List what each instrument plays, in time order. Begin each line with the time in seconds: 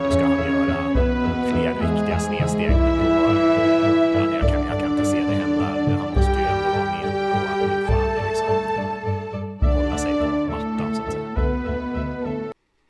Already playing: trombone section C#3, cello section C#4, french horn section C#4, violin section C#5, trumpet C#5, flute C#5
0.09 double bass section E2, viola section G#4 E5
0.37 double bass section E2, viola section G#4 E5
0.67 double bass section E2, viola section G#4 E5
0.94 double bass section E2, trombone section B2, french horn section B3, cello section B3, viola section G#4 E5, violin section B4, trumpet B4, flute B4, taiko
1.24 double bass section E2, viola section G#4 E5
1.53 double bass section E2, viola section G#4 E5
1.81 double bass section E2, trombone section G#2, french horn section G#3, cello section G#3, violin section G#4, trumpet G#4, viola section G#4 E5, flute G#4
2.10 double bass section E2, viola section G#4 E5
2.39 double bass section E2, viola section G#4 E5, taiko mid
2.68 double bass section G2, trombone section E3, cello section E4, french horn section E4, viola section A4 D5, trumpet E5, violin section E5, flute E5, taiko
2.97 double bass section G2, viola section A4 D5
3.26 double bass section G2, viola section A4 D5
3.55 double bass section G2, viola section A4 D5
3.83 double bass section G2, viola section A4 D5
4.12 double bass section G2, viola section A4 D5
4.40 double bass section G2, trombone section D3, french horn section D4, cello section D4, viola section A4 D5, trumpet D5, violin section D5, flute D5, taiko
4.69 double bass section G2, viola section A4 D5
4.98 double bass section G2, viola section A4 D5
5.27 double bass section G2, viola section A4 D5
5.56 double bass section G2, viola section A4 D5
5.86 double bass section G2, viola section A4 D5, taiko mid
6.15 double bass section G2, trombone section G3, french horn section G4, cello section G4, viola section A4 D5, violin section G5, trumpet G5, flute G5, taiko
6.44 double bass section G2, viola section A4 D5
6.73 double bass section G2, viola section A4 D5
7.01 double bass section G2, trombone section G3, french horn section G4, cello section G4, viola section A4 D5, violin section G5, flute G5, trumpet G5
7.30 double bass section G2, viola section A4 D5
7.60 double bass section G2, viola section A4 D5
7.87 double bass section G2, trombone section A3, viola section A4 D5, french horn section A4, cello section A4, violin section A5, trumpet A5, flute A5, taiko
8.17 double bass section G2, viola section A4 D5
8.46 double bass section G2, viola section A4 D5
8.75 double bass section G2, viola section A4 D5
9.04 double bass section G2, viola section A4 D5
9.32 double bass section G2, viola section A4 D5
9.61 double bass section D2, trombone section D3, french horn section D4, cello section D4, viola section A4 E5, violin section D5, trumpet D5, flute D5, taiko
9.90 double bass section D2, viola section A4 E5
10.20 double bass section D2, viola section A4 E5
10.49 double bass section D2, trombone section A2, french horn section A3, cello section A3, trumpet A4, violin section A4, viola section A4 E5, flute A4
10.78 double bass section D2, viola section A4 E5
11.06 double bass section D2, viola section A4 E5
11.36 double bass section D2, trombone section B2, french horn section B3, cello section B3, viola section A4 E5, trumpet B4, flute B4, violin section B4, taiko
11.65 double bass section D2, viola section A4 E5
11.95 double bass section D2, viola section A4 E5
12.24 double bass section D2, trombone section A2, cello section A3, french horn section A3, viola section A4 E5, trumpet A4, violin section A4, flute A4